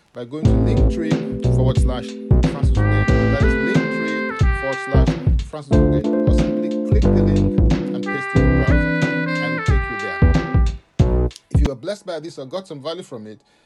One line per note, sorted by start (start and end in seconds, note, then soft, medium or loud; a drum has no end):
0.43 0.88 A1 medium
0.43 3.03 A3 medium
0.43 3.04 C4 medium
0.43 3.05 G4 medium
0.43 kick medium
0.43 closed hi-hat medium
0.47 3.06 B4 medium
0.77 kick medium
0.77 closed hi-hat medium
1.11 snare loud
1.11 closed hi-hat medium
1.32 1.37 B1 soft
1.44 1.70 B1 medium
1.44 closed hi-hat medium
1.75 kick medium
1.75 closed hi-hat medium
2.08 closed hi-hat medium
2.31 2.40 B1 medium
2.31 kick medium
2.43 snare loud
2.43 closed hi-hat medium
2.63 kick medium
2.75 3.03 G#1 medium
2.75 3.45 G4 medium
2.75 closed hi-hat medium
3.08 3.35 A1 medium
3.08 3.32 A3 medium
3.08 3.32 C4 medium
3.08 3.33 G4 medium
3.08 3.33 B4 medium
3.08 kick loud
3.08 closed hi-hat medium
3.08 crash medium
3.40 4.28 A3 medium
3.40 3.50 B3 medium
3.40 4.29 G4 medium
3.40 4.29 A4 medium
3.40 3.77 B4 medium
3.40 kick medium
3.40 closed hi-hat medium
3.48 4.32 C4 medium
3.75 4.32 C5 medium
3.75 snare loud
3.75 closed hi-hat medium
4.08 closed hi-hat medium
4.31 4.42 A4 medium
4.39 5.04 G4 medium
4.39 kick medium
4.39 closed hi-hat medium
4.72 closed hi-hat medium
4.94 5.04 C2 medium
4.94 kick medium
5.07 snare loud
5.07 closed hi-hat medium
5.27 kick medium
5.39 closed hi-hat medium
5.71 5.99 D2 loud
5.71 5.95 A3 medium
5.71 5.96 D4 medium
5.71 5.96 F4 medium
5.71 5.97 C5 loud
5.71 kick medium
5.71 closed hi-hat medium
6.04 6.92 A3 medium
6.04 6.92 D4 medium
6.04 6.93 F4 medium
6.04 6.14 B4 medium
6.04 closed hi-hat medium
6.13 6.96 C5 medium
6.27 kick medium
6.38 snare medium
6.38 closed hi-hat loud
6.71 closed hi-hat medium
6.92 kick medium
7.02 7.48 G1 loud
7.02 8.11 G3 medium
7.02 8.11 D4 medium
7.02 8.11 F4 medium
7.02 8.12 B4 medium
7.02 closed hi-hat medium
7.36 closed hi-hat medium
7.58 7.68 A1 medium
7.58 kick medium
7.70 snare loud
7.70 closed hi-hat medium
8.03 8.73 G4 medium
8.03 closed hi-hat medium
8.35 8.62 C2 medium
8.35 8.59 E3 medium
8.35 8.59 C4 medium
8.35 8.60 D4 medium
8.35 8.60 B4 medium
8.35 kick loud
8.35 closed hi-hat medium
8.67 9.55 E3 medium
8.67 9.56 C4 medium
8.67 9.56 D4 medium
8.67 9.57 D5 medium
8.67 kick medium
8.67 closed hi-hat medium
8.72 9.24 B4 loud
9.02 snare medium
9.02 closed hi-hat loud
9.26 9.60 C5 medium
9.35 closed hi-hat medium
9.59 9.72 A4 medium
9.66 kick medium
9.66 closed hi-hat medium
9.70 10.68 G4 medium
9.99 closed hi-hat medium
10.22 10.32 E2 medium
10.22 kick medium
10.34 snare loud
10.34 closed hi-hat medium
10.54 kick medium
10.66 closed hi-hat medium
10.99 11.26 B1 medium
10.99 kick loud
10.99 closed hi-hat medium
11.31 closed hi-hat medium
11.55 kick medium